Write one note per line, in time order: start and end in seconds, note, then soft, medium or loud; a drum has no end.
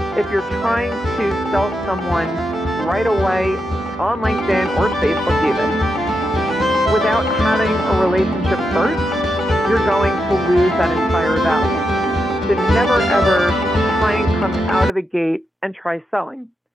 0.00 0.49 G3 medium
0.00 0.50 B3 medium
0.00 0.51 D4 medium
0.00 0.11 G4 medium
0.00 0.52 G4 medium
0.12 0.25 F4 medium
0.12 bodhran soft
0.24 0.40 G4 medium
0.24 bodhran medium
0.38 0.48 B4 medium
0.38 bodhran medium
0.50 0.92 G3 soft
0.50 0.93 B3 soft
0.50 0.93 D4 soft
0.50 0.92 G4 medium
0.50 0.62 B4 medium
0.50 bodhran medium
0.61 0.74 D5 medium
0.61 0.66 E5 medium
0.66 bodhran soft
0.71 bodhran soft
0.76 0.92 D5 medium
0.76 bodhran medium
0.85 bodhran soft
0.91 1.06 D4 soft
0.91 1.05 G4 soft
0.91 1.04 B4 medium
0.91 bodhran medium
0.95 1.05 B3 soft
1.04 1.58 C3 medium
1.04 1.57 E3 medium
1.04 1.57 G3 medium
1.04 1.58 C4 medium
1.04 1.59 G4 medium
1.04 1.18 A4 medium
1.04 bodhran medium
1.18 1.31 G4 medium
1.18 bodhran medium
1.30 1.43 A4 medium
1.30 bodhran medium
1.44 1.58 A4 medium
1.44 bodhran soft
1.56 1.99 E3 medium
1.56 2.00 G3 medium
1.56 2.00 C4 medium
1.56 1.71 G4 medium
1.56 1.99 G4 medium
1.56 bodhran medium
1.72 1.85 E4 medium
1.72 bodhran medium
1.78 bodhran soft
1.83 1.98 G4 medium
1.83 bodhran medium
1.91 bodhran soft
1.99 2.12 C4 soft
1.99 2.12 G4 medium
1.99 2.12 G4 soft
1.99 bodhran medium
2.03 2.13 G3 soft
2.10 2.64 F3 medium
2.10 2.65 C4 medium
2.10 2.25 F4 medium
2.10 bodhran medium
2.15 2.66 A3 medium
2.15 2.67 F4 medium
2.25 2.39 E4 medium
2.25 bodhran soft
2.37 2.51 F4 medium
2.37 bodhran medium
2.53 2.64 A4 medium
2.53 bodhran medium
2.65 3.07 F3 medium
2.65 3.05 A3 medium
2.65 3.06 C4 medium
2.65 3.04 F4 medium
2.65 2.80 A4 medium
2.65 bodhran medium
2.80 2.84 C5 medium
2.80 bodhran medium
2.85 2.92 D5 medium
2.85 bodhran soft
2.92 3.08 C5 medium
2.92 bodhran medium
3.05 3.18 A3 soft
3.05 3.19 C4 soft
3.05 3.18 F4 soft
3.05 3.19 A4 medium
3.05 bodhran medium
3.18 3.70 G3 medium
3.18 3.71 B3 medium
3.18 3.72 D4 medium
3.18 3.94 G4 medium
3.18 3.72 G4 medium
3.18 bodhran medium
3.32 bodhran soft
3.45 bodhran medium
3.59 bodhran soft
3.71 3.98 G3 medium
3.71 3.98 B3 medium
3.71 4.25 D4 medium
3.71 3.99 G4 medium
3.71 bodhran medium
3.86 bodhran soft
3.92 bodhran soft
4.23 4.38 G3 medium
4.23 4.38 B3 medium
4.23 4.37 D4 medium
4.23 4.35 G4 medium
4.23 4.40 G4 medium
4.23 4.42 G5 medium
4.23 bodhran medium
4.37 4.48 B3 soft
4.37 4.49 D4 soft
4.37 4.50 G4 medium
4.37 4.51 F5 medium
4.37 bodhran medium
4.41 4.51 F4 medium
4.49 4.64 G3 medium
4.49 4.65 B3 medium
4.49 4.64 D4 medium
4.49 4.62 G4 medium
4.49 4.66 G4 medium
4.49 4.65 G5 medium
4.49 bodhran medium
4.63 4.76 B3 soft
4.63 4.76 D4 medium
4.63 4.76 G4 medium
4.63 4.78 B4 medium
4.63 bodhran medium
4.67 4.77 B5 medium
4.76 4.91 G3 medium
4.76 4.91 B3 medium
4.76 4.91 D4 medium
4.76 4.89 G4 medium
4.76 4.95 B5 medium
4.76 bodhran medium
4.80 4.92 B4 medium
4.90 5.01 B3 soft
4.90 5.01 D4 soft
4.90 5.02 G4 soft
4.90 5.04 D5 medium
4.90 5.04 D6 medium
4.90 bodhran medium
4.98 5.17 G3 medium
4.98 bodhran soft
5.02 5.17 B3 medium
5.02 5.17 D4 medium
5.02 5.15 G4 medium
5.02 5.19 D5 medium
5.02 5.20 D6 medium
5.02 bodhran medium
5.10 bodhran soft
5.16 5.30 B3 soft
5.16 5.29 D4 soft
5.16 5.29 G4 soft
5.16 5.30 B4 medium
5.16 5.34 B5 medium
5.16 bodhran medium
5.29 5.44 F2 medium
5.29 5.44 C3 medium
5.29 5.44 F3 medium
5.29 5.43 A3 medium
5.29 5.43 C4 medium
5.29 5.42 D4 medium
5.29 5.44 A4 loud
5.29 5.47 A5 medium
5.29 bodhran medium
5.43 5.55 F3 soft
5.43 5.55 A3 soft
5.43 5.55 C4 soft
5.43 5.55 D4 soft
5.43 5.56 G4 medium
5.43 5.60 G5 medium
5.43 bodhran medium
5.55 5.70 F2 medium
5.55 5.70 C3 medium
5.55 5.70 F3 medium
5.55 5.70 A3 medium
5.55 5.71 C4 medium
5.55 5.68 D4 medium
5.55 5.69 A4 medium
5.55 5.83 A5 medium
5.55 bodhran medium
5.69 5.79 F3 medium
5.69 5.81 A3 medium
5.69 5.80 C4 soft
5.69 5.82 D4 medium
5.69 5.81 A4 medium
5.69 bodhran soft
5.81 5.96 F3 medium
5.81 5.95 A3 medium
5.81 5.95 C4 medium
5.81 5.94 D4 medium
5.81 5.97 G4 medium
5.81 5.99 G5 medium
5.81 bodhran medium
5.95 6.07 F3 soft
5.95 6.08 A3 soft
5.95 6.08 C4 soft
5.95 6.08 D4 medium
5.95 6.09 F4 medium
5.95 6.10 F5 medium
5.95 bodhran medium
6.02 bodhran soft
6.07 6.23 F2 medium
6.07 6.23 C3 medium
6.07 6.23 F3 medium
6.07 6.23 A3 medium
6.07 6.23 C4 medium
6.07 6.21 D4 medium
6.07 6.35 A4 medium
6.07 6.37 A5 medium
6.07 bodhran medium
6.14 bodhran soft
6.22 6.35 F3 soft
6.22 6.35 A3 soft
6.22 6.35 C4 soft
6.22 6.35 D4 soft
6.22 bodhran medium
6.34 6.49 C3 medium
6.34 6.50 E3 medium
6.34 6.50 G3 medium
6.34 6.49 C4 medium
6.34 6.47 E4 medium
6.34 6.50 G4 medium
6.34 6.51 G5 medium
6.34 bodhran medium
6.48 6.59 G3 soft
6.48 6.60 C4 soft
6.48 6.60 E4 medium
6.48 6.62 B4 loud
6.48 6.60 B5 medium
6.48 bodhran medium
6.60 6.75 C3 medium
6.60 6.75 E3 medium
6.60 6.75 G3 medium
6.60 6.75 C4 medium
6.60 6.73 E4 medium
6.60 6.85 C5 loud
6.60 6.85 C6 medium
6.60 bodhran medium
6.74 6.86 G3 soft
6.74 6.86 C4 medium
6.74 6.87 E4 soft
6.74 bodhran medium
6.86 7.01 E3 medium
6.86 7.02 G3 medium
6.86 7.01 C4 medium
6.86 6.99 E4 medium
6.86 7.02 E5 loud
6.86 7.03 E6 medium
6.86 bodhran medium
7.01 7.11 G3 soft
7.01 7.12 C4 soft
7.01 7.12 E4 medium
7.01 7.14 D5 medium
7.01 7.15 D6 medium
7.01 bodhran medium
7.12 7.27 C3 medium
7.12 7.27 E3 medium
7.12 7.28 G3 medium
7.12 7.27 C4 medium
7.12 7.25 E4 medium
7.12 7.40 C5 medium
7.12 7.39 C6 medium
7.12 bodhran medium
7.20 bodhran soft
7.27 7.39 G3 soft
7.27 7.38 C4 soft
7.27 7.39 E4 soft
7.27 bodhran medium
7.38 7.54 F2 medium
7.38 7.54 C3 medium
7.38 7.54 F3 medium
7.38 7.53 A3 medium
7.38 7.54 C4 medium
7.38 7.52 D4 medium
7.38 7.53 D5 medium
7.38 7.54 D6 medium
7.38 bodhran medium
7.53 7.65 F3 soft
7.53 7.66 A3 soft
7.53 7.65 C4 soft
7.53 7.66 D4 medium
7.53 7.67 B4 loud
7.53 7.65 B5 medium
7.53 bodhran medium
7.65 7.80 F2 medium
7.65 7.81 C3 medium
7.65 7.80 F3 medium
7.65 7.79 A3 medium
7.65 7.80 C4 medium
7.65 7.78 D4 medium
7.65 8.04 A4 medium
7.65 7.71 B5 medium
7.65 bodhran medium
7.70 8.04 A5 medium
7.79 7.89 F3 soft
7.79 7.91 A3 medium
7.79 7.90 C4 soft
7.79 7.92 D4 medium
7.79 bodhran medium
7.90 8.06 F3 medium
7.90 8.05 A3 medium
7.90 8.06 C4 medium
7.90 8.04 D4 medium
7.90 bodhran medium
8.05 8.17 F3 soft
8.05 8.17 A3 soft
8.05 8.17 C4 soft
8.05 8.17 D4 medium
8.05 bodhran medium
8.13 bodhran soft
8.17 8.33 F2 medium
8.17 8.33 C3 medium
8.17 8.33 F3 medium
8.17 8.31 A3 medium
8.17 8.33 C4 medium
8.17 8.31 D4 medium
8.17 bodhran medium
8.26 bodhran soft
8.32 8.43 F3 soft
8.32 8.45 A3 soft
8.32 8.44 C4 soft
8.32 8.44 D4 soft
8.32 bodhran medium
8.44 8.59 G3 medium
8.44 8.60 B3 medium
8.44 8.59 D4 medium
8.44 8.59 G4 loud
8.44 8.57 G4 medium
8.44 8.59 G5 medium
8.44 bodhran medium
8.58 8.71 B3 soft
8.58 8.72 D4 medium
8.58 8.71 F4 medium
8.58 8.71 G4 soft
8.58 8.71 F5 medium
8.58 bodhran medium
8.69 8.86 G3 medium
8.69 8.86 B3 medium
8.69 8.85 D4 medium
8.69 8.86 G4 medium
8.69 8.87 G5 medium
8.69 bodhran medium
8.74 8.84 G4 medium
8.85 8.98 B3 soft
8.85 8.98 D4 soft
8.85 8.98 G4 medium
8.85 8.95 B4 medium
8.85 8.98 B5 medium
8.85 bodhran soft
8.96 9.12 G3 medium
8.96 9.13 B3 medium
8.96 9.13 D4 medium
8.96 9.12 G4 medium
8.96 9.12 B4 medium
8.96 9.15 B5 medium
8.96 bodhran medium
9.12 9.24 B3 soft
9.12 9.24 D4 soft
9.12 9.25 G4 soft
9.12 9.21 D5 medium
9.12 9.25 D6 medium
9.12 bodhran medium
9.18 bodhran soft
9.23 9.39 G3 medium
9.23 9.39 B3 medium
9.23 9.38 D4 medium
9.23 9.36 G4 medium
9.23 9.37 D5 medium
9.23 9.39 D6 medium
9.23 bodhran medium
9.31 bodhran soft
9.37 9.51 B3 soft
9.37 9.51 D4 soft
9.37 9.50 G4 medium
9.37 9.51 B4 medium
9.37 9.50 B5 medium
9.37 bodhran medium
9.49 9.66 C3 medium
9.49 9.66 E3 medium
9.49 9.66 G3 medium
9.49 9.65 C4 medium
9.49 9.63 G4 medium
9.49 9.65 A4 loud
9.49 9.53 G5 medium
9.49 9.68 A5 medium
9.49 bodhran medium
9.65 9.76 G3 soft
9.65 9.77 C4 medium
9.65 9.76 G4 medium
9.65 9.77 G4 soft
9.65 9.79 G5 medium
9.65 bodhran medium
9.75 9.92 C3 medium
9.75 9.92 E3 medium
9.75 9.92 G3 medium
9.75 9.92 C4 medium
9.75 9.92 G4 medium
9.75 9.89 A4 medium
9.75 9.92 A5 medium
9.75 bodhran medium
9.90 10.04 G4 medium
9.90 10.03 A4 medium
9.90 10.06 A5 medium
9.90 bodhran medium
9.94 10.04 G3 soft
9.94 10.05 C4 soft
10.02 10.19 E3 medium
10.02 10.19 G3 medium
10.02 10.18 G4 medium
10.02 10.21 G5 medium
10.02 bodhran medium
10.06 10.19 C4 medium
10.06 10.18 G4 medium
10.17 10.31 C4 soft
10.17 10.30 E4 medium
10.17 10.31 G4 medium
10.17 10.33 E5 medium
10.17 bodhran soft
10.22 10.31 G3 soft
10.22 bodhran soft
10.29 10.45 C3 medium
10.29 10.46 E3 medium
10.29 10.46 G3 medium
10.29 10.45 C4 medium
10.29 10.54 G4 medium
10.29 10.58 G5 medium
10.29 bodhran medium
10.33 10.44 G4 medium
10.37 bodhran soft
10.45 10.57 G3 soft
10.45 10.56 C4 soft
10.45 10.57 G4 soft
10.45 bodhran medium
10.54 10.72 F3 medium
10.54 10.72 C4 medium
10.54 10.70 F4 medium
10.54 bodhran medium
10.58 10.72 A3 medium
10.58 10.70 F4 medium
10.58 10.73 F5 medium
10.69 10.84 A3 soft
10.69 10.83 E4 medium
10.69 10.84 F4 medium
10.69 10.86 E5 medium
10.69 bodhran soft
10.74 10.83 C4 soft
10.81 10.98 F3 medium
10.81 10.99 A3 medium
10.81 10.99 C4 medium
10.81 10.97 F4 loud
10.81 10.98 F5 medium
10.81 bodhran medium
10.85 10.98 F4 medium
10.95 11.10 F4 medium
10.95 11.06 A4 medium
10.95 bodhran medium
11.00 11.11 A3 soft
11.00 11.10 C4 soft
11.00 11.10 A5 medium
11.08 11.25 F3 medium
11.08 11.25 C4 medium
11.08 11.24 A4 medium
11.08 11.28 A5 medium
11.08 bodhran medium
11.12 11.25 A3 medium
11.12 11.24 F4 medium
11.23 11.36 A3 soft
11.23 11.37 F4 soft
11.23 11.34 C5 medium
11.27 11.35 C4 soft
11.27 11.38 C6 medium
11.27 bodhran soft
11.35 11.51 F3 medium
11.35 11.50 A3 medium
11.35 11.51 C4 medium
11.35 11.49 F4 medium
11.35 11.51 C5 medium
11.35 11.55 C6 medium
11.35 bodhran medium
11.43 bodhran soft
11.49 11.63 A3 soft
11.49 11.63 F4 medium
11.49 11.62 A4 medium
11.49 bodhran medium
11.53 11.63 C4 soft
11.53 11.67 A5 medium
11.61 11.77 G3 medium
11.61 11.78 B3 medium
11.61 11.78 D4 medium
11.61 12.38 G4 medium
11.61 11.76 G4 medium
11.61 12.44 G5 medium
11.61 bodhran medium
11.77 11.88 B3 soft
11.77 11.89 D4 soft
11.77 11.89 G4 medium
11.77 bodhran medium
11.88 12.04 G3 medium
11.88 12.04 B3 medium
11.88 12.04 D4 medium
11.88 12.02 G4 medium
11.88 bodhran medium
12.03 12.14 B3 medium
12.03 12.15 D4 medium
12.03 12.15 G4 medium
12.03 bodhran medium
12.14 12.30 G3 medium
12.14 12.30 B3 medium
12.14 12.30 D4 medium
12.14 12.29 G4 medium
12.14 bodhran medium
12.30 12.41 B3 soft
12.30 12.41 D4 soft
12.30 12.42 G4 medium
12.30 bodhran medium
12.37 bodhran soft
12.41 12.56 G3 medium
12.41 12.57 B3 medium
12.41 12.55 D4 medium
12.41 12.54 G4 medium
12.41 bodhran medium
12.50 bodhran soft
12.56 12.67 B3 soft
12.56 12.68 D4 soft
12.56 12.68 G4 medium
12.56 12.69 A4 medium
12.56 12.68 A5 medium
12.56 bodhran medium
12.64 bodhran medium
12.68 12.83 G3 medium
12.68 12.83 B3 medium
12.68 12.83 D4 medium
12.68 12.82 G4 loud
12.68 12.85 B4 loud
12.68 12.86 B5 medium
12.68 bodhran loud
12.83 12.95 B3 soft
12.83 12.95 D4 medium
12.83 12.95 G4 medium
12.83 12.96 D5 loud
12.83 12.98 D6 medium
12.83 bodhran medium
12.91 bodhran soft
12.95 13.10 G3 medium
12.95 13.11 B3 medium
12.95 13.09 D4 medium
12.95 13.08 G4 loud
12.95 13.12 F5 loud
12.95 13.12 F6 medium
12.95 bodhran medium
13.10 13.22 B3 soft
13.10 13.22 D4 medium
13.10 13.22 G4 medium
13.10 13.23 E5 medium
13.10 13.21 E6 medium
13.10 bodhran medium
13.22 13.37 G3 medium
13.22 13.37 B3 medium
13.22 13.37 D4 medium
13.22 13.36 G4 medium
13.22 13.37 D5 loud
13.22 13.36 D6 medium
13.22 bodhran medium
13.30 bodhran soft
13.37 13.48 B3 soft
13.37 13.48 D4 medium
13.37 13.49 G4 medium
13.37 13.50 D5 medium
13.37 13.48 D6 medium
13.37 bodhran medium
13.48 13.63 G3 medium
13.48 13.64 B3 medium
13.48 13.63 D4 medium
13.48 13.62 G4 medium
13.48 13.63 B4 medium
13.48 13.62 B5 medium
13.48 bodhran medium
13.62 13.75 B3 soft
13.62 13.76 D4 soft
13.62 13.75 G4 medium
13.62 13.76 B4 medium
13.62 13.76 B5 medium
13.62 bodhran medium
13.74 13.90 F3 medium
13.74 13.89 A3 loud
13.74 13.90 C4 medium
13.74 13.87 F4 medium
13.74 14.24 A4 medium
13.74 13.92 A5 medium
13.74 bodhran medium
13.88 14.01 A3 medium
13.88 14.01 C4 soft
13.88 14.01 F4 medium
13.88 13.96 B5 medium
13.88 bodhran medium
13.95 14.09 A5 medium
13.95 bodhran soft
14.01 14.16 F3 medium
14.01 14.16 A3 medium
14.01 14.16 C4 medium
14.01 14.14 F4 medium
14.01 bodhran medium
14.08 14.13 G5 medium
14.08 14.28 A5 medium
14.16 14.28 A3 medium
14.16 14.27 C4 medium
14.16 14.28 F4 medium
14.16 bodhran medium
14.27 14.43 F3 medium
14.27 14.42 A3 medium
14.27 14.43 C4 medium
14.27 14.41 F4 medium
14.27 bodhran medium
14.35 bodhran soft
14.42 14.53 A3 medium
14.42 14.52 C4 soft
14.42 14.54 F4 medium
14.42 bodhran medium
14.53 14.68 F3 medium
14.53 14.69 A3 medium
14.53 14.69 C4 medium
14.53 14.68 F4 loud
14.53 bodhran medium
14.69 14.81 A3 medium
14.69 14.81 C4 soft
14.69 14.81 F4 soft
14.69 14.82 A4 medium
14.69 14.81 A5 medium
14.69 bodhran medium
14.81 14.90 G3 medium
14.81 14.90 B3 medium
14.81 14.90 D4 medium
14.81 14.90 G4 loud
14.81 14.90 B4 loud
14.81 14.90 B5 medium
14.81 bodhran medium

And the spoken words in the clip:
If you're trying to sell someone right away on LinkedIn or Facebook, even without having a relationship first, you're going to lose that entire value. So never ever try and come out of the gate and try selling.